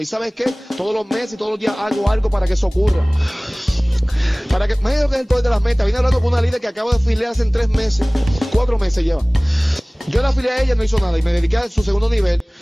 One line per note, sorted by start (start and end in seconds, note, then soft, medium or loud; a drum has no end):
0.46 snare medium
0.70 snare soft
1.11 snare medium
1.67 snare loud
1.91 snare medium
2.07 2.68 G1 loud
2.07 kick loud
2.07 closed hi-hat medium
2.32 closed hi-hat soft
2.46 closed hi-hat medium
2.71 2.88 A#1 medium
2.71 closed hi-hat medium
2.87 3.26 D2 medium
2.87 kick loud
2.87 cross-stick loud
2.87 closed hi-hat medium
3.13 closed hi-hat medium
3.28 closed hi-hat medium
3.53 closed hi-hat medium
3.68 4.07 A#1 medium
3.68 kick loud
3.68 closed hi-hat medium
3.92 closed hi-hat medium
4.10 4.33 A1 loud
4.10 closed hi-hat medium
4.34 closed hi-hat soft
4.50 5.11 G1 loud
4.50 kick loud
4.50 cross-stick loud
4.50 closed hi-hat medium
4.74 closed hi-hat medium
4.90 closed hi-hat medium
5.16 closed hi-hat soft
5.30 5.92 A1 loud
5.30 kick loud
5.30 closed hi-hat medium
5.55 closed hi-hat soft
5.70 closed hi-hat medium
5.96 6.12 C2 loud
5.96 closed hi-hat soft
6.11 6.50 E2 medium
6.11 kick loud
6.11 cross-stick loud
6.11 closed hi-hat medium
6.37 closed hi-hat medium
6.52 closed hi-hat medium
6.77 closed hi-hat medium
6.92 7.16 C2 loud
6.92 kick loud
6.92 closed hi-hat medium
7.16 closed hi-hat soft
7.34 7.57 A#1 medium
7.34 closed hi-hat medium
7.58 7.73 A1 medium
7.58 closed hi-hat soft
7.74 8.35 A1 medium
7.74 kick loud
7.74 snare medium
8.02 snare medium
8.15 snare medium
8.27 floor tom medium
8.41 snare medium
8.54 9.16 G1 medium
8.54 kick loud
8.54 closed hi-hat medium
8.79 closed hi-hat soft
8.94 closed hi-hat medium
9.19 9.35 A#1 medium
9.19 closed hi-hat soft
9.35 9.73 D2 medium
9.35 kick loud
9.35 cross-stick medium
9.35 closed hi-hat medium
9.60 closed hi-hat medium
9.76 closed hi-hat medium
10.01 cross-stick medium
10.01 closed hi-hat medium
10.15 10.39 A#1 loud
10.15 kick loud
10.15 closed hi-hat medium
10.39 closed hi-hat medium
10.57 10.80 A1 loud
10.57 cross-stick medium
10.57 closed hi-hat medium
10.81 11.00 G1 medium
10.81 closed hi-hat soft
10.97 11.58 A#1 medium
10.97 kick loud
10.97 cross-stick loud
10.97 closed hi-hat medium
11.21 closed hi-hat medium
11.37 closed hi-hat medium
11.63 closed hi-hat soft
11.78 12.39 A1 loud
11.78 kick loud
11.78 closed hi-hat medium
12.03 closed hi-hat soft
12.18 closed hi-hat medium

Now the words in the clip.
¿Y sabes qué? Todos los meses y todos los días hago algo para que eso ocurra. Para que, imagínate que es el poder de las metas. Vine hablando con una líder que acabo de afiliar hace tres meses. Cuatro meses lleva. Yo la afilié a ella, no hizo nada y me dediqué a su segundo nivel.